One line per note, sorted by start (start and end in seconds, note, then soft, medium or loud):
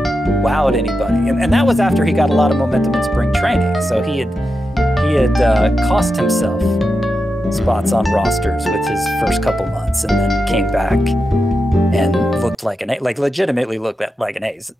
0.00 0.24 D3 medium
0.00 0.23 A3 medium
0.00 0.23 C4 medium
0.00 0.23 F#4 medium
0.05 0.24 D2 medium
0.05 0.63 F5 medium
0.25 1.03 G1 medium
0.25 1.06 G3 soft
0.25 0.52 D4 soft
0.25 0.53 F4 soft
0.25 0.53 A#4 medium
0.67 1.06 D4 soft
0.67 1.06 F4 medium
0.67 1.07 A#4 medium
0.88 1.66 E5 medium
1.08 1.46 C2 medium
1.08 1.88 C3 soft
1.08 1.46 A#3 soft
1.08 1.46 C#4 soft
1.08 1.46 E4 medium
1.49 1.68 G2 medium
1.49 1.88 A#3 medium
1.49 1.88 C#4 soft
1.49 1.89 E4 soft
1.69 1.88 C2 medium
1.89 2.67 F2 medium
1.89 2.70 F3 soft
1.89 2.02 A3 soft
1.89 2.02 D4 soft
1.89 2.02 G4 soft
2.10 2.28 A3 soft
2.10 2.28 D4 soft
2.10 2.28 G4 medium
2.30 2.57 A3 medium
2.30 2.57 D4 soft
2.30 2.57 G4 medium
2.30 2.50 C5 medium
2.52 2.93 D5 medium
2.71 3.09 C2 medium
2.71 3.51 C3 medium
2.71 3.50 A3 soft
2.71 3.50 D4 soft
2.71 3.50 G4 medium
2.94 3.35 D5 medium
3.12 3.31 C2 medium
3.34 3.52 F2 medium
3.34 3.76 F5 medium
3.54 4.32 F2 medium
3.54 4.34 F3 soft
3.54 3.80 C4 medium
3.54 3.80 D#4 soft
3.54 3.80 A4 medium
3.75 4.13 D#5 medium
3.95 4.73 C4 soft
3.95 4.74 D#4 soft
3.95 4.74 A4 medium
4.36 4.74 C2 medium
4.36 5.16 C3 soft
4.76 4.96 C2 medium
4.76 5.04 C4 medium
4.76 5.04 D#4 medium
4.76 5.05 A4 medium
4.76 4.98 F5 medium
4.97 5.16 F2 medium
4.97 5.39 D5 medium
5.17 5.95 A#1 medium
5.17 5.97 A#2 soft
5.17 5.55 A3 medium
5.17 5.55 D4 soft
5.17 5.56 F4 medium
5.35 5.58 G5 medium
5.56 6.16 A3 soft
5.56 6.17 D4 soft
5.56 6.17 F4 medium
5.56 5.66 F5 medium
5.78 6.00 F5 medium
5.98 6.38 F2 medium
5.98 6.79 F3 medium
5.98 6.20 D5 medium
6.19 6.58 A3 soft
6.19 6.58 D4 soft
6.19 6.58 F4 medium
6.19 6.83 C5 medium
6.41 6.59 F2 medium
6.61 6.80 E2 medium
6.61 7.40 G3 soft
6.61 7.40 C#4 medium
6.61 7.40 E4 medium
6.81 7.59 A1 medium
6.81 7.61 A2 soft
6.81 7.02 C#5 medium
7.03 7.60 C#5 medium
7.43 7.81 G3 soft
7.43 7.81 C#4 medium
7.43 7.81 E4 medium
7.63 8.01 E2 medium
7.63 8.43 E3 soft
7.84 8.21 G3 medium
7.84 8.22 C#4 soft
7.84 8.22 E4 soft
8.03 8.23 E2 medium
8.03 8.26 A5 medium
8.24 8.43 A1 medium
8.24 8.63 C4 soft
8.24 8.63 F4 medium
8.24 8.64 A4 medium
8.24 8.67 F5 medium
8.44 9.22 D2 medium
8.44 9.24 D3 soft
8.64 9.23 C4 soft
8.64 9.23 F4 medium
8.64 9.24 A4 medium
8.64 8.87 A5 medium
8.87 9.05 G5 medium
9.06 9.27 G5 medium
9.26 9.65 A1 medium
9.26 10.06 A2 soft
9.26 9.82 C4 soft
9.26 9.82 F4 medium
9.26 9.82 A4 medium
9.26 9.36 F5 medium
9.48 10.11 E5 medium
9.66 9.86 A1 medium
9.87 10.07 D2 medium
10.08 10.86 G1 medium
10.08 10.88 G3 soft
10.08 10.35 D4 medium
10.08 10.35 F4 soft
10.08 10.35 A#4 soft
10.08 10.29 F5 medium
10.30 10.87 F5 medium
10.49 10.89 D4 soft
10.49 10.88 F4 soft
10.49 10.89 A#4 medium
10.90 11.28 C2 medium
10.90 11.70 C3 soft
10.90 11.17 A#3 medium
10.90 11.17 E4 medium
10.90 11.17 G4 medium
11.31 11.50 G2 medium
11.31 11.71 A#3 medium
11.31 11.71 E4 soft
11.31 11.71 G4 medium
11.51 11.70 C2 medium
11.71 12.50 F2 medium
11.71 12.52 F3 medium
11.71 11.84 A3 soft
11.71 11.85 D4 medium
11.71 11.85 G4 medium
11.92 12.10 A3 medium
11.92 12.10 D4 medium
11.92 12.10 G4 medium
12.13 12.40 A3 soft
12.13 12.40 D4 soft
12.13 12.40 G4 medium
12.13 12.35 C5 medium
12.33 12.55 D5 medium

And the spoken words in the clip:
wowed anybody, and and that was after he got a lot of momentum in spring training. So he had he had uh, cost himself spots mm-hmm. on rosters with his first couple months, and then came back and looked like an A, like legitimately looked like an ace.